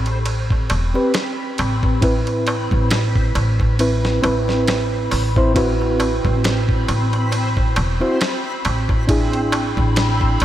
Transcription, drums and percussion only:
0.06 ride soft
0.06 darbuka tek soft
0.26 ride medium
0.26 darbuka tek soft
0.50 kick medium
0.50 darbuka tek soft
0.70 ride medium
0.70 darbuka tek medium
0.95 darbuka tek soft
1.14 snare loud
1.14 ride medium
1.14 darbuka tek soft
1.58 ride medium
1.58 darbuka tek medium
1.83 kick medium
1.83 darbuka tek soft
2.02 kick loud
2.02 ride medium
2.02 darbuka tek soft
2.27 ride soft
2.27 darbuka tek soft
2.47 ride medium
2.47 darbuka tek medium
2.71 kick medium
2.71 darbuka tek soft
2.91 snare loud
2.91 ride medium
2.91 darbuka tek soft
3.16 kick medium
3.35 ride medium
3.35 darbuka tek medium
3.60 kick medium
3.60 darbuka tek soft
3.79 ride medium
3.79 darbuka tek medium
4.05 snare soft
4.05 darbuka tek soft
4.24 ride medium
4.24 darbuka tek medium
4.48 snare soft
4.48 darbuka tek soft
4.67 snare loud
4.67 ride medium
4.67 darbuka tek medium
5.11 open hi-hat medium
5.11 darbuka tek medium
5.36 kick medium
5.36 darbuka tek soft
5.56 kick loud
5.56 ride medium
5.56 darbuka tek medium
5.81 darbuka tek soft
6.00 ride medium
6.00 darbuka tek medium
6.25 kick medium
6.25 darbuka tek soft
6.44 snare loud
6.44 ride medium
6.44 darbuka tek soft
6.69 kick medium
6.88 ride medium
6.88 darbuka tek medium
7.13 ride soft
7.13 darbuka tek soft
7.32 ride medium
7.32 darbuka tek medium
7.57 kick medium
7.57 darbuka tek soft
7.76 ride medium
7.76 darbuka tek medium
8.01 darbuka tek soft
8.21 snare loud
8.21 ride medium
8.21 darbuka tek soft
8.65 ride medium
8.65 darbuka tek medium
8.89 kick medium
8.89 darbuka tek soft
9.09 kick loud
9.09 ride medium
9.09 darbuka tek medium
9.33 ride soft
9.33 darbuka tek soft
9.52 ride medium
9.52 darbuka tek medium
9.77 kick medium
9.77 darbuka tek soft
9.96 snare loud
9.96 ride medium
9.96 darbuka tek soft
10.21 kick medium
10.40 ride medium

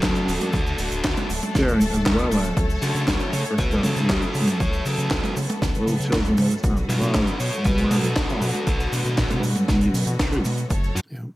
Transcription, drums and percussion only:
0.02 kick loud
0.02 snare loud
0.02 clap loud
0.02 closed hi-hat medium
0.02 cabasa medium
0.15 closed hi-hat medium
0.15 cabasa soft
0.28 open hi-hat loud
0.28 cabasa medium
0.41 closed hi-hat medium
0.41 high tom medium
0.41 cabasa soft
0.53 kick loud
0.53 closed hi-hat medium
0.53 cabasa soft
0.67 cabasa soft
0.78 open hi-hat loud
0.78 cabasa medium
0.92 closed hi-hat medium
0.92 cabasa soft
1.04 kick loud
1.04 snare loud
1.04 clap loud
1.04 closed hi-hat medium
1.04 cabasa medium
1.17 closed hi-hat medium
1.17 high tom medium
1.17 cabasa soft
1.30 open hi-hat loud
1.30 cabasa medium
1.43 closed hi-hat medium
1.43 high tom medium
1.43 cabasa soft
1.55 kick loud
1.55 snare medium
1.55 closed hi-hat medium
1.55 cabasa medium
1.68 closed hi-hat soft
1.68 cabasa soft
1.81 open hi-hat loud
1.81 cabasa medium
1.93 closed hi-hat medium
1.93 cabasa soft
2.06 kick loud
2.06 snare loud
2.06 clap loud
2.06 closed hi-hat medium
2.06 cabasa medium
2.18 closed hi-hat medium
2.18 cabasa soft
2.32 open hi-hat loud
2.32 high tom medium
2.32 cabasa medium
2.44 closed hi-hat medium
2.44 cabasa soft
2.57 kick loud
2.57 closed hi-hat medium
2.57 cabasa medium
2.70 cabasa soft
2.82 open hi-hat loud
2.82 cabasa medium
2.96 closed hi-hat medium
2.96 cabasa soft
3.08 kick loud
3.08 snare loud
3.08 clap loud
3.08 closed hi-hat medium
3.08 cabasa medium
3.20 closed hi-hat soft
3.20 cabasa soft
3.33 open hi-hat loud
3.33 cabasa medium
3.45 closed hi-hat medium
3.45 cabasa soft
3.58 kick loud
3.58 closed hi-hat medium
3.58 cabasa medium
3.71 closed hi-hat medium
3.71 cabasa soft
3.83 open hi-hat loud
3.83 high tom medium
3.83 cabasa medium
3.96 closed hi-hat medium
3.96 cabasa medium
4.09 kick loud
4.09 snare loud
4.09 clap loud
4.09 closed hi-hat medium
4.09 cabasa medium
4.22 closed hi-hat medium
4.22 cabasa soft
4.35 open hi-hat loud
4.35 cabasa medium
4.47 closed hi-hat medium
4.47 high tom medium
4.47 cabasa medium
4.60 kick loud
4.60 closed hi-hat medium
4.60 cabasa medium
4.73 cabasa soft
4.85 open hi-hat loud
4.85 cabasa medium
4.99 closed hi-hat medium
4.99 cabasa soft
5.11 kick loud
5.11 snare loud
5.11 clap loud
5.11 closed hi-hat medium
5.11 cabasa medium
5.24 closed hi-hat medium
5.24 high tom medium
5.24 cabasa soft
5.36 open hi-hat loud
5.36 cabasa medium
5.50 closed hi-hat medium
5.50 high tom medium
5.50 cabasa medium
5.62 kick loud
5.62 snare medium
5.62 closed hi-hat medium
5.62 cabasa medium
5.75 closed hi-hat medium
5.75 cabasa soft
5.87 open hi-hat loud
5.87 cabasa medium
6.01 closed hi-hat medium
6.01 cabasa medium
6.13 kick loud
6.13 snare loud
6.13 clap loud
6.13 closed hi-hat medium
6.13 cabasa medium
6.25 closed hi-hat medium
6.25 cabasa soft
6.37 open hi-hat loud
6.37 high tom medium
6.37 cabasa medium
6.50 closed hi-hat medium
6.50 cabasa medium
6.63 kick loud
6.63 closed hi-hat medium
6.63 cabasa medium
6.77 cabasa soft
6.90 open hi-hat loud
6.90 cabasa medium
7.02 closed hi-hat medium
7.02 cabasa soft
7.14 kick loud
7.14 snare loud
7.14 clap loud
7.14 closed hi-hat medium
7.14 cabasa medium
7.27 closed hi-hat medium
7.27 cabasa soft
7.40 open hi-hat loud
7.40 cabasa medium
7.53 closed hi-hat medium
7.53 cabasa soft
7.64 kick loud
7.64 closed hi-hat medium
7.64 cabasa medium
7.78 closed hi-hat medium
7.78 cabasa soft
7.91 open hi-hat loud
7.91 high tom medium
7.91 cabasa medium
8.04 closed hi-hat medium
8.04 cabasa soft
8.16 kick loud
8.16 snare loud
8.16 clap loud
8.16 closed hi-hat medium
8.16 cabasa medium
8.29 closed hi-hat medium
8.29 cabasa soft
8.42 open hi-hat loud
8.42 cabasa medium
8.54 closed hi-hat medium
8.54 high tom medium
8.54 cabasa soft
8.67 kick loud
8.67 closed hi-hat medium
8.67 cabasa medium
8.80 cabasa soft
8.93 open hi-hat loud
8.93 cabasa medium
9.04 closed hi-hat medium
9.04 cabasa medium
9.17 kick loud
9.17 snare loud
9.17 clap loud
9.17 closed hi-hat medium
9.17 cabasa medium
9.30 closed hi-hat medium
9.30 high tom medium
9.30 cabasa soft
9.43 open hi-hat loud
9.43 cabasa medium
9.56 closed hi-hat medium
9.56 high tom medium
9.56 cabasa soft
9.68 kick loud
9.68 snare medium
9.68 closed hi-hat medium
9.68 cabasa medium
9.81 closed hi-hat medium
9.81 cabasa soft
9.94 open hi-hat loud
9.94 cabasa medium
10.07 closed hi-hat medium
10.07 cabasa medium
10.19 kick loud
10.19 snare loud
10.19 clap loud
10.19 closed hi-hat loud
10.19 cabasa medium
10.33 closed hi-hat medium
10.33 cabasa soft
10.45 open hi-hat loud
10.45 high tom medium
10.45 cabasa medium
10.58 closed hi-hat medium
10.58 cabasa soft
10.70 kick loud
10.70 closed hi-hat loud
10.70 cabasa medium
10.84 cabasa soft
10.96 open hi-hat loud
10.96 cabasa medium

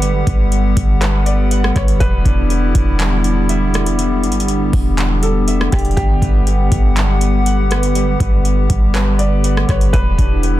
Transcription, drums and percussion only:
0.02 closed hi-hat medium
0.27 kick medium
0.27 closed hi-hat medium
0.52 closed hi-hat medium
0.77 kick loud
0.77 closed hi-hat medium
1.01 clap loud
1.01 closed hi-hat medium
1.26 closed hi-hat medium
1.51 closed hi-hat medium
1.64 cross-stick loud
1.76 kick medium
1.76 cross-stick loud
1.76 closed hi-hat soft
1.88 closed hi-hat medium
2.00 kick loud
2.00 closed hi-hat medium
2.25 kick loud
2.25 closed hi-hat medium
2.50 closed hi-hat medium
2.75 kick medium
2.75 closed hi-hat medium
3.00 clap loud
3.00 closed hi-hat medium
3.24 closed hi-hat medium
3.49 closed hi-hat medium
3.74 cross-stick loud
3.74 closed hi-hat soft
3.86 closed hi-hat medium
3.99 closed hi-hat medium
4.24 closed hi-hat soft
4.32 closed hi-hat medium
4.40 closed hi-hat medium
4.48 closed hi-hat medium
4.73 kick medium
4.73 open hi-hat medium
4.98 clap loud
4.98 closed hi-hat medium
5.23 closed hi-hat medium
5.48 closed hi-hat medium
5.61 cross-stick loud
5.72 kick loud
5.72 cross-stick loud
5.72 closed hi-hat medium
5.79 closed hi-hat medium
5.85 closed hi-hat medium
5.91 closed hi-hat medium
5.97 kick loud
5.97 closed hi-hat medium
6.22 kick loud
6.22 closed hi-hat medium
6.47 closed hi-hat medium
6.72 kick loud
6.72 closed hi-hat medium
6.96 clap loud
6.96 closed hi-hat medium
7.21 closed hi-hat medium
7.46 closed hi-hat medium
7.71 cross-stick loud
7.71 closed hi-hat soft
7.83 closed hi-hat medium
7.95 closed hi-hat medium
8.20 kick medium
8.20 closed hi-hat medium
8.45 closed hi-hat medium
8.70 kick loud
8.70 closed hi-hat medium
8.95 clap loud
8.95 closed hi-hat medium
9.19 closed hi-hat medium
9.44 closed hi-hat medium
9.57 cross-stick loud
9.69 kick medium
9.69 cross-stick loud
9.69 closed hi-hat soft
9.81 closed hi-hat medium
9.94 kick loud
9.94 closed hi-hat medium
10.18 kick medium
10.18 closed hi-hat medium
10.43 closed hi-hat medium

